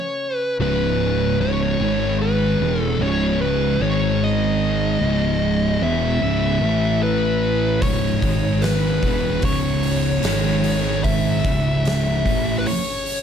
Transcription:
0.00 1.77 C#3 medium
0.00 6.59 C#4 medium
0.00 0.35 C#5 loud
0.35 0.56 B4 loud
0.59 1.36 C#1 medium
0.59 1.39 C#2 loud
0.59 1.39 G#2 loud
0.59 1.40 C#3 medium
0.59 1.37 B4 loud
1.40 1.77 C#1 medium
1.40 1.79 C#2 medium
1.40 1.79 G#2 medium
1.40 1.80 C#3 medium
1.40 2.17 C#5 loud
1.80 2.56 G#1 loud
1.80 2.59 G#2 medium
1.80 2.60 D#3 loud
1.80 2.60 G#3 loud
1.80 2.59 G#4 medium
2.22 2.82 B4 medium
2.60 2.97 E1 medium
2.60 2.99 E2 loud
2.60 3.00 B2 loud
2.60 3.80 C#3 medium
2.60 3.00 E3 medium
2.60 6.58 G#3 medium
2.82 3.02 A4 medium
2.99 3.76 C#1 medium
2.99 3.79 C#2 loud
2.99 3.79 G#2 loud
2.99 3.80 C#3 loud
2.99 3.41 C#5 medium
3.41 3.82 B4 medium
3.80 4.97 G#1 medium
3.80 5.00 G#2 medium
3.80 5.00 D#3 loud
3.80 5.00 G#3 medium
3.80 5.00 G#4 medium
3.80 4.23 C#5 medium
4.24 5.82 D#5 loud
5.01 5.77 C#1 loud
5.01 5.80 C#2 medium
5.01 5.81 G#2 medium
5.01 6.60 C#3 medium
5.01 5.81 C#3 loud
5.81 6.19 E1 medium
5.81 6.20 E2 medium
5.81 6.21 B2 medium
5.81 6.21 E3 medium
5.81 6.99 E5 loud
6.22 6.60 C#1 medium
6.22 6.61 C#2 loud
6.22 6.61 G#2 loud
6.22 6.61 C#3 loud
6.60 7.79 A1 medium
6.60 7.82 A2 medium
6.60 7.82 E3 medium
6.60 7.81 A3 medium
6.60 7.81 E4 medium
6.60 7.80 B4 medium
6.64 7.82 A3 medium
7.03 7.82 B4 medium
7.80 8.20 C#1 loud
7.80 8.21 C#2 medium
7.80 8.21 G#2 loud
7.80 8.21 C#3 medium
7.80 8.22 C#3 loud
7.80 9.02 D#4 medium
7.80 8.62 C#5 loud
7.80 kick loud
7.80 open hi-hat medium
8.21 8.99 G#1 loud
8.21 9.02 G#2 loud
8.21 9.02 D#3 medium
8.21 9.03 G#3 loud
8.21 9.02 G#4 medium
8.21 kick loud
8.21 open hi-hat medium
8.62 9.44 B4 medium
8.62 snare loud
8.62 open hi-hat medium
9.02 9.40 E1 medium
9.02 9.42 E2 medium
9.02 9.43 B2 medium
9.02 10.22 C#3 medium
9.02 9.43 E3 medium
9.02 13.23 C#4 medium
9.02 kick loud
9.02 open hi-hat medium
9.42 10.20 C#1 loud
9.42 10.22 C#2 medium
9.42 10.22 G#2 loud
9.42 10.24 C#3 loud
9.42 11.01 C#5 medium
9.42 kick loud
9.42 open hi-hat medium
9.83 open hi-hat medium
10.22 11.41 G#1 medium
10.22 11.43 G#2 medium
10.22 11.44 D#3 loud
10.22 11.44 G#3 medium
10.22 11.44 G#4 medium
10.22 snare loud
10.22 open hi-hat medium
10.64 open hi-hat medium
11.04 12.54 E5 loud
11.04 kick loud
11.04 open hi-hat medium
11.44 12.21 C#1 loud
11.44 12.24 C#2 medium
11.44 12.25 G#2 medium
11.44 13.23 C#3 medium
11.44 12.25 C#3 loud
11.44 kick loud
11.44 open hi-hat medium
11.85 snare loud
11.85 open hi-hat medium
12.25 12.63 A1 medium
12.25 12.65 A2 medium
12.25 12.65 E3 medium
12.25 12.66 A3 loud
12.25 kick loud
12.25 open hi-hat medium
12.58 12.66 B4 medium
12.66 13.23 C#5 medium
12.66 open hi-hat medium
13.06 open hi-hat medium

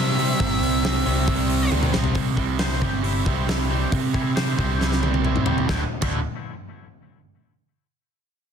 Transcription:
0.00 0.18 C3 medium
0.00 0.33 C3 medium
0.00 0.18 G3 loud
0.00 2.11 G3 medium
0.00 0.19 C4 loud
0.00 2.13 C4 medium
0.00 2.14 E4 medium
0.00 2.13 C5 medium
0.00 1.70 E5 loud
0.18 0.38 C3 medium
0.18 0.38 G3 medium
0.18 0.39 C4 loud
0.18 open hi-hat medium
0.40 0.60 G1 loud
0.40 0.82 C3 loud
0.40 0.82 G3 loud
0.40 0.82 C4 loud
0.40 kick loud
0.40 open hi-hat medium
0.63 1.00 C2 loud
0.63 open hi-hat medium
0.83 1.04 C3 medium
0.83 1.05 G3 medium
0.83 1.04 C4 medium
0.83 snare loud
0.83 open hi-hat medium
1.05 1.25 C2 medium
1.05 1.26 C3 medium
1.05 1.26 G3 medium
1.05 1.27 C4 loud
1.05 open hi-hat medium
1.27 1.66 C2 loud
1.27 1.69 C3 medium
1.27 1.69 G3 medium
1.27 1.70 C4 loud
1.27 kick loud
1.27 open hi-hat medium
1.50 open hi-hat medium
1.70 1.92 D2 medium
1.70 1.91 C3 medium
1.70 1.91 G3 loud
1.70 1.92 C4 loud
1.70 high tom medium
1.83 mid tom medium
1.92 2.14 C2 medium
1.92 2.13 C3 medium
1.92 2.13 G3 medium
1.92 2.14 C4 loud
1.92 snare loud
2.04 floor tom medium
2.14 2.35 C2 medium
2.14 2.35 C3 medium
2.14 3.26 C3 medium
2.14 2.36 G3 loud
2.14 2.36 C4 loud
2.14 kick loud
2.14 open hi-hat medium
2.36 2.84 C2 medium
2.36 2.58 C3 medium
2.36 2.59 G3 medium
2.36 2.59 C4 medium
2.36 3.04 E4 medium
2.36 kick medium
2.59 2.80 C3 medium
2.59 2.81 G3 medium
2.59 2.81 C4 medium
2.59 4.36 C5 medium
2.59 snare loud
2.59 open hi-hat medium
2.80 3.20 G1 medium
2.80 3.01 C3 medium
2.80 3.02 G3 medium
2.80 3.03 C4 medium
2.80 3.69 G4 medium
2.80 kick medium
3.03 3.24 C3 medium
3.03 3.25 G3 medium
3.03 3.26 C4 medium
3.03 3.47 E4 medium
3.03 open hi-hat medium
3.25 3.84 C2 medium
3.25 3.45 C3 medium
3.25 3.46 G3 medium
3.25 3.47 C4 medium
3.25 4.37 C4 medium
3.25 kick medium
3.46 3.68 C3 medium
3.46 3.68 G3 medium
3.46 3.69 C4 medium
3.46 4.13 E4 medium
3.46 snare loud
3.46 open hi-hat medium
3.69 3.90 C3 medium
3.69 3.91 G3 medium
3.69 3.91 C4 loud
3.69 4.56 G4 medium
3.91 4.12 C3 medium
3.91 5.02 C3 medium
3.91 4.12 C3 medium
3.91 4.13 G3 medium
3.91 4.13 C4 loud
3.91 kick loud
3.91 open hi-hat medium
4.14 4.34 C3 medium
4.14 4.53 C3 loud
4.14 4.33 G3 medium
4.14 4.34 C4 medium
4.14 4.79 E4 medium
4.14 kick medium
4.35 4.55 C3 medium
4.35 4.56 G3 medium
4.35 4.56 C4 medium
4.35 5.47 C5 medium
4.35 snare loud
4.35 open hi-hat medium
4.57 5.36 C2 loud
4.57 4.78 C3 medium
4.57 4.78 G3 medium
4.57 4.78 C4 loud
4.57 5.45 G4 medium
4.57 kick medium
4.79 5.01 C3 loud
4.79 5.01 G3 medium
4.79 5.01 C4 loud
4.79 5.24 E4 medium
4.79 snare medium
4.92 snare medium
5.02 5.23 C3 medium
5.02 5.24 G3 medium
5.02 5.24 C4 loud
5.02 5.68 C4 medium
5.02 high tom medium
5.14 high tom medium
5.24 5.46 C3 medium
5.24 5.46 G3 medium
5.24 5.46 C4 medium
5.24 5.69 E4 medium
5.24 mid tom medium
5.36 mid tom medium
5.46 5.68 C3 medium
5.46 5.68 G3 medium
5.46 5.68 C4 loud
5.46 5.69 G4 medium
5.46 floor tom loud
5.58 floor tom medium
5.68 5.82 D1 medium
5.68 5.82 D2 medium
5.68 5.82 A2 medium
5.68 5.82 A2 loud
5.68 5.82 D3 loud
5.68 5.83 D3 loud
5.68 5.82 A3 loud
5.68 5.83 C4 medium
5.68 5.83 E4 loud
5.68 kick loud
5.68 snare medium
6.01 6.23 D1 medium
6.01 6.19 D2 medium
6.01 6.20 A2 medium
6.01 6.20 D3 medium
6.01 6.20 D3 loud
6.01 6.20 A3 loud
6.01 6.20 C4 loud
6.01 6.20 E4 loud
6.01 kick loud
6.01 crash medium

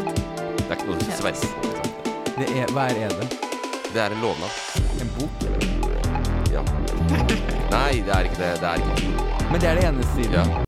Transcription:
0.00 3.90 E3 medium
0.00 3.90 D4 medium
0.00 3.94 E4 medium
0.00 3.90 G4 medium
0.00 3.94 A4 medium
0.00 3.94 D5 medium
0.00 3.94 G5 medium
0.00 riser medium
0.07 0.33 E4 medium
0.07 low woodblock medium
0.16 kick medium
0.16 snare medium
0.16 closed hi-hat medium
0.37 0.55 F4 medium
0.37 closed hi-hat medium
0.58 0.76 E4 medium
0.58 kick loud
0.58 snare medium
0.58 closed hi-hat medium
0.79 1.06 G4 medium
0.79 closed hi-hat medium
0.79 low woodblock soft
1.00 kick medium
1.00 snare medium
1.00 closed hi-hat medium
1.12 1.38 E4 medium
1.21 open hi-hat medium
1.42 1.69 B4 medium
1.42 kick loud
1.42 snare medium
1.42 closed hi-hat medium
1.63 snare medium
1.63 closed hi-hat soft
1.75 2.01 A4 medium
1.84 kick loud
1.84 snare medium
1.84 closed hi-hat medium
2.05 2.23 A4 medium
2.05 snare medium
2.05 closed hi-hat medium
2.26 2.44 G4 medium
2.26 kick loud
2.26 snare medium
2.26 closed hi-hat medium
2.38 low woodblock medium
2.47 2.74 B4 medium
2.47 snare medium
2.47 closed hi-hat medium
2.68 kick loud
2.68 snare medium
2.68 closed hi-hat medium
2.80 3.06 A4 medium
2.80 low woodblock medium
2.89 snare medium
2.89 open hi-hat medium
3.10 3.37 D5 medium
3.10 kick loud
3.10 snare medium
3.10 closed hi-hat medium
3.22 snare medium
3.31 snare medium
3.31 closed hi-hat soft
3.43 3.69 B4 medium
3.43 snare medium
3.43 low woodblock medium
3.52 kick loud
3.52 snare medium
3.52 closed hi-hat medium
3.64 snare medium
3.73 3.91 C5 medium
3.73 snare loud
3.73 closed hi-hat medium
3.84 snare medium
3.94 4.12 B4 medium
3.94 reverse cymbal medium
4.15 4.42 A4 medium
4.47 4.73 G4 loud
4.47 snare medium
4.57 snare medium
4.68 snare medium
4.78 4.97 E1 loud
4.78 10.65 E3 medium
4.78 10.65 D4 medium
4.78 10.65 G4 medium
4.78 kick loud
4.78 closed hi-hat medium
4.78 crash loud
4.78 impact medium
4.99 closed hi-hat medium
5.20 closed hi-hat medium
5.41 5.60 G1 loud
5.41 open hi-hat medium
5.62 6.02 E1 loud
5.62 snare loud
5.62 clap loud
5.62 closed hi-hat medium
5.83 closed hi-hat medium
5.83 low woodblock medium
6.04 6.44 E1 loud
6.04 closed hi-hat medium
6.15 low woodblock medium
6.25 open hi-hat medium
6.46 6.65 E1 loud
6.46 kick loud
6.46 closed hi-hat medium
6.67 6.76 D2 medium
6.67 kick medium
6.67 closed hi-hat medium
6.78 6.97 E1 loud
6.88 closed hi-hat medium
6.99 7.18 E2 loud
7.09 open hi-hat medium
7.20 7.28 B1 loud
7.20 low woodblock medium
7.30 7.70 E1 loud
7.30 snare loud
7.30 clap loud
7.30 closed hi-hat medium
7.51 closed hi-hat medium
7.72 7.91 E1 medium
7.72 closed hi-hat medium
7.93 kick medium
7.93 open hi-hat medium
8.14 8.33 E1 medium
8.14 kick loud
8.14 closed hi-hat medium
8.35 closed hi-hat medium
8.56 closed hi-hat medium
8.77 8.96 G1 medium
8.77 open hi-hat medium
8.98 9.38 E1 loud
8.98 snare loud
8.98 clap medium
8.98 closed hi-hat medium
9.19 closed hi-hat medium
9.19 low woodblock medium
9.40 9.80 E1 loud
9.40 closed hi-hat medium
9.51 low woodblock medium
9.61 open hi-hat medium
9.81 10.01 E1 loud
9.81 kick loud
9.81 closed hi-hat medium
10.02 10.12 D2 loud
10.02 kick medium
10.02 closed hi-hat medium
10.14 10.33 E1 loud
10.23 closed hi-hat medium
10.35 10.54 E2 loud
10.44 open hi-hat medium
10.56 10.64 B1 loud
10.56 low woodblock medium

